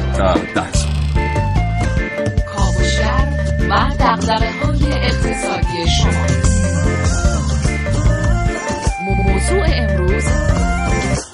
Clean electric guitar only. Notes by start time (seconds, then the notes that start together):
0.34 F3 A3 C4 F4
1.15 F3 A3 D4 F4
1.97 F3 A3 D4 F4
2.78 F3 A3 D4 F4
2.98 F3 A3 D4 F4
3.38 muted clean electric guitar stroke
3.60 F3 A3 D4 F4
4.41 F3 A3 C4 F4
5.22 F3 A3 C4 F4
6.02 F3 A3 C4 F4
6.24 F3 A3 C4 F4
6.65 muted clean electric guitar stroke
6.85 F3 A3 C4 F4
7.66 F3 A3 D4 F4
8.46 F3 A3 D4 F4
9.27 F3 A3 D4 F4
9.48 F3 A3 D4 F4
9.89 muted clean electric guitar stroke
10.08 F3 A3 D4 F4
10.90 F3 A3 C4 F4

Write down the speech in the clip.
تا ده سال. کاوشگر و دقدقه های اقتصادی شما. موضوع امروز